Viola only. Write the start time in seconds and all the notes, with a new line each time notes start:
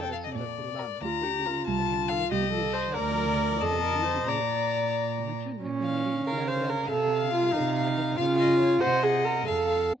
1.03 F4
1.23 G4
1.45 F4
2.31 G4
2.52 A4
2.73 C5
2.94 A#4
3.62 A4
3.84 A#4
4.06 C5
4.28 D5
5.63 C#4
6.27 A#4
6.48 C5
6.69 A#4
6.91 A4
7.33 F4
7.53 D#4
8.16 F4
8.81 C5
9.03 G#4
9.25 A#4
9.47 A4